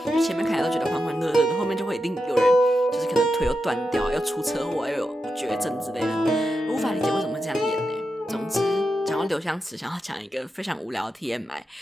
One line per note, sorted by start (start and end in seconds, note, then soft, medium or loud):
0.00 0.58 B3 soft
0.05 0.77 E2 medium
0.05 0.84 E4 medium
0.59 2.16 B3 medium
0.85 1.56 E2 medium
0.85 1.34 G#4 loud
1.34 2.36 A#4 loud
1.63 2.34 E2 medium
2.17 3.19 B3 soft
2.37 3.14 B4 loud
2.42 3.12 E2 medium
2.92 3.13 D4 soft
3.16 3.89 E2 medium
3.16 3.93 A#4 loud
3.71 5.23 B3 soft
3.94 4.66 E2 medium
3.94 5.98 G#4 medium
4.47 6.23 D4 soft
4.71 5.42 E2 medium
5.24 6.25 B3 soft
5.49 5.99 G#2 medium
5.99 6.25 A2 medium
5.99 6.26 E4 medium
6.25 6.97 B2 medium
6.25 9.29 D#3 soft
6.25 6.77 A3 soft
6.25 7.80 D#4 loud
6.77 8.27 A3 soft
7.01 7.73 B2 medium
7.01 7.19 G4 loud
7.55 8.23 A4 loud
7.78 8.50 B2 medium
8.23 8.56 G#4 loud
8.28 9.29 A3 soft
8.54 9.27 B2 medium
8.54 9.29 G4 loud
9.08 9.29 D#4 soft